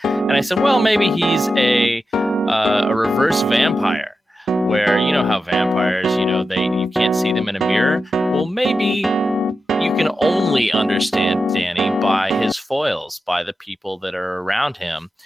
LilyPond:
\new Staff \with { instrumentName = "Tine electric piano" } { \time 4/4 \key b \major \tempo 4 = 115 <gis ais cis' fis' gis'>8. r16 <gis ais cis' fis' gis'>8 r16 <gis ais cis' fis' gis'>16 r16 <gis ais cis' fis' gis'>4~ <gis ais cis' fis' gis'>16 r8 | <gis ais cis' fis' ais'>8. r16 <gis ais cis' fis' gis'>8 r16 <gis ais cis' fis' gis'>16 r16 <gis ais cis' fis' gis'>4~ <gis ais cis' fis' gis'>16 r8 | r8 <fis b dis' fis'>8 r16 <fis b dis' gis'>8. r8 <fis b dis' fis'>8. r16 <fis b dis' fis'>8~ | <fis b dis' fis'>16 r16 <fis b dis' fis'>8 r16 <fis b dis' fis'>8. r8 <fis b dis' fis'>8. r16 <fis b dis' fis'>8 |
r8 <gis ais cis' fis'>8 r16 <gis ais cis' fis'>8. r8 <gis ais cis' fis'>8. r16 <gis ais cis' fis'>8~ | <gis ais cis' fis'>16 r16 <gis ais cis' fis'>8 r16 <gis ais cis' fis'>8. r8 <gis ais cis' fis'>8. r16 <gis ais cis' fis'>8 | }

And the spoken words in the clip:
And I said, well, maybe he's a uh, a reverse vampire, where you know how vampires, you know, they you can't see them in a mirror. Well, maybe you can only understand Danny by his foils, by the people that are around him,